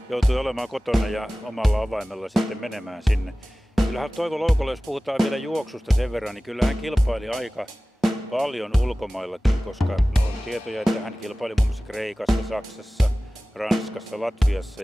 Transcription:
0.23 kick, closed hi-hat
0.58 closed hi-hat
0.94 kick, snare, closed hi-hat
1.29 snare, closed hi-hat
1.64 kick, closed hi-hat
2.01 closed hi-hat
2.36 snare, closed hi-hat
2.72 closed hi-hat
3.07 kick, closed hi-hat
3.43 closed hi-hat
3.78 kick, snare, closed hi-hat
4.13 closed hi-hat
4.48 kick, closed hi-hat
4.84 closed hi-hat
5.19 snare, closed hi-hat
5.55 closed hi-hat
5.91 kick, closed hi-hat
6.26 closed hi-hat
6.62 kick, snare, closed hi-hat
6.97 kick, closed hi-hat
7.33 closed hi-hat
7.68 closed hi-hat
8.04 snare, closed hi-hat
8.39 closed hi-hat
8.74 kick, closed hi-hat
9.10 closed hi-hat
9.45 kick, snare
9.81 mid tom
9.98 kick
10.16 kick, closed hi-hat, crash
10.34 snare
10.52 closed hi-hat
10.87 snare, closed hi-hat
11.22 closed hi-hat
11.58 kick, closed hi-hat
11.93 closed hi-hat
12.29 kick, snare, closed hi-hat
12.64 closed hi-hat
13.00 kick, closed hi-hat
13.35 closed hi-hat
13.71 snare, closed hi-hat
14.06 closed hi-hat
14.42 kick, closed hi-hat
14.77 closed hi-hat

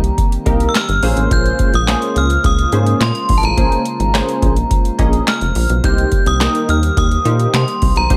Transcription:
Already playing: C2 D#3 G3 A#3 C4 G4 A#5
0.04 closed hi-hat
0.18 kick, closed hi-hat
0.32 closed hi-hat
0.46 C2 A#3 D#4 G4 A#4, kick, closed hi-hat
0.60 closed hi-hat
0.69 E6
0.75 F6, snare, clap, closed hi-hat
0.89 G1, closed hi-hat
1.02 A#1 C#3 G#3 A#3 C#4 F4 G#4 C5, open hi-hat
1.17 A1, closed hi-hat
1.31 A#1 G6, kick, closed hi-hat
1.46 closed hi-hat
1.59 kick, closed hi-hat
1.74 A#1 D#6, closed hi-hat
1.87 A#3 C#4 G#4 C5, snare, clap, closed hi-hat
2.02 closed hi-hat
2.16 C#2 F6, closed hi-hat
2.30 closed hi-hat
2.44 C#2 D#6, kick, closed hi-hat
2.59 closed hi-hat
2.72 G#2 A#3 C#4 G#4 C5, closed hi-hat
2.87 closed hi-hat
3.00 A#2 C6, snare, clap, closed hi-hat
3.15 closed hi-hat
3.29 A#1, kick, open hi-hat
3.38 A5
3.43 A1 A#5, closed hi-hat
3.57 A#1 A#3 C#4 G#4 C5, kick, closed hi-hat
3.72 closed hi-hat
3.85 closed hi-hat
4.00 G#1, closed hi-hat
4.14 A#3 C#4 G#4 C5, snare, clap, closed hi-hat
4.29 closed hi-hat
4.42 A#1, kick, closed hi-hat
4.56 closed hi-hat
4.71 kick, closed hi-hat
4.85 closed hi-hat
4.98 A#1 A#3 C#4 G#4 D#5, kick, closed hi-hat
5.13 closed hi-hat
5.27 F6, snare, clap, closed hi-hat
5.41 F1, closed hi-hat
5.55 A#1, open hi-hat
5.69 B1, closed hi-hat
5.83 C2 D#3 G3 A#3 D#4 G4 C5 G6, kick, closed hi-hat
5.98 closed hi-hat
6.12 kick, closed hi-hat
6.26 C2 D#6, closed hi-hat
6.40 A#3 D#4 G4 A#4, snare, clap, closed hi-hat
6.55 closed hi-hat
6.69 D#2 F6, closed hi-hat
6.83 closed hi-hat
6.97 D#2 D#6, kick, closed hi-hat
7.11 closed hi-hat
7.25 A#2 A#3 D#4 G4 C5, closed hi-hat
7.40 closed hi-hat
7.54 C3 C6, snare, clap, closed hi-hat
7.68 closed hi-hat
7.82 C2, kick, open hi-hat
7.96 B1 A#5, closed hi-hat
8.10 C2 A#3 D#4 G4 C5, kick, closed hi-hat

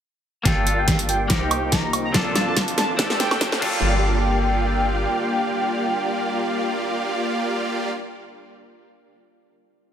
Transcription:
0.43 G1 G3 A#3 D4 F4 G4 D5 F5 G5, kick, snare, closed hi-hat, riser
0.47 A4
0.67 closed hi-hat
0.78 G5
0.88 kick, snare, closed hi-hat
0.99 closed hi-hat
1.09 G5, closed hi-hat
1.28 C2 A#3 D#4 G4 C5 D#5, kick, snare, closed hi-hat
1.41 G5
1.51 closed hi-hat, high woodblock
1.72 A#5, kick, snare, closed hi-hat
1.93 closed hi-hat, high woodblock
2.05 A#5
2.12 A#1 A#3 C4 D4 F4 A4 D5, kick, snare, closed hi-hat
2.17 A4
2.35 snare, closed hi-hat
2.47 A5
2.57 kick, snare, closed hi-hat
2.68 closed hi-hat
2.78 A5, snare, closed hi-hat
2.97 D2 C4 D4 G4 A4 D5, kick, snare, closed hi-hat
3.10 snare
3.20 G5, snare, closed hi-hat
3.31 snare, high woodblock
3.41 kick, snare, closed hi-hat
3.52 snare
3.59 G1 G3 A#3 D4 F4 G4 D5 F5 G5, kick, crash
3.65 A4

